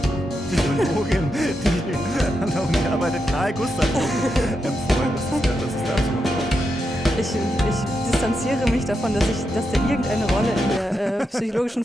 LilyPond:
<<
  \new Staff \with { instrumentName = "Clean electric guitar" } { \time 4/4 \key f \phrygian \tempo 4 = 111 <ges bes des' f'>8 des'8 f'8 des'8 bes8 des'8 bes8 f'8 | f,8 c'8 f'8 c'8 a8 c'8 a8 f'8 | f,8 c'8 f'8 c'8 a8 c'8 a8 f'8 | f,8 c'8 a8 c'8 f'8 c'8 f'8 c'8 |
f,8 c'8 a8 c'8 f'8 c'8 f'8 c'8 | }
  \new Staff \with { instrumentName = "Steel-string acoustic guitar" } { \time 4/4 \key f \phrygian <ges, des f bes des'>8 <f bes des'>8 <ges, des f bes des'>8 <f bes des'>8 <des f bes des'>8 <f bes des'>8 <ges, des f bes des'>8 <f bes des'>8 | <f, c f a c'>8 <f a c'>8 <f, c f a c'>8 <f a c'>8 <c f a c'>8 <f a c'>8 <f, c f a c'>8 <f a c'>8 | <f, c f a c'>8 <f a c'>8 <f, c f a c'>8 <f a c'>8 <c f a c'>8 <f a c'>8 <f, c f a c'>8 <f a c'>8 | <f, c f a c'>8 <f a c'>8 <c f a c'>8 <f a c'>8 <f, c f a c'>8 <f a c'>8 <c f a c'>8 <f a c'>8 |
<f, c f a c'>8 <f a c'>8 <c f a c'>8 <f a c'>8 <f, c f a c'>8 <f a c'>8 <c f a c'>8 <f a c'>8 | }
  \new Staff \with { instrumentName = "Fingered electric bass" } { \clef bass \time 4/4 \key f \phrygian ges,,8 r16 ges,,16 aes,,8 ges,,4 bes,,4 ges,,8 | f,,8 r16 f,,16 r8 a,,4 a,,8 f,,8 a,,8 | f,,8 r16 f,,16 ges,,8 f,,4 a,,4 ges,,8 | f,,8 r16 f,,16 f,8 f,8 c,8 a,,8 r8 a,,8 |
f,,8 r16 f,,16 f,8 f,8 c,8 f,,8 c,8 c,8 | }
  \new DrumStaff \with { instrumentName = "Drums" } \drummode { \time 4/4 <hh bd>8 hho8 <hh bd sn>8 hho8 <hh bd>8 hho8 <hh bd sn>8 hho8 | <hh bd>8 hho8 <hh bd sn>8 hho8 <hh bd>8 hho8 <hh bd sn>8 hho8 | <hh bd>8 hho8 <hh bd sn>8 hho8 <bd sn>16 sn8 sn16 <bd sn>8 sn16 sn16 | <cymc bd>8 hho8 <hh bd sn>8 hho8 <hh bd>8 hho8 <hh bd sn>8 hho8 |
<hh bd>8 hho8 <hh bd sn>8 hho8 <hh bd>8 hho8 <bd sn>16 sn16 sn16 sn16 | }
>>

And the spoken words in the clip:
Psychologin, die an der Uni arbeitet, Karl Gustav Jung empfohlen, dass es ja, dass es dazu noch kommt. Ich, ich distanziere mich davon, dass ich, dass der irgendeine Rolle in der äh, psychologischen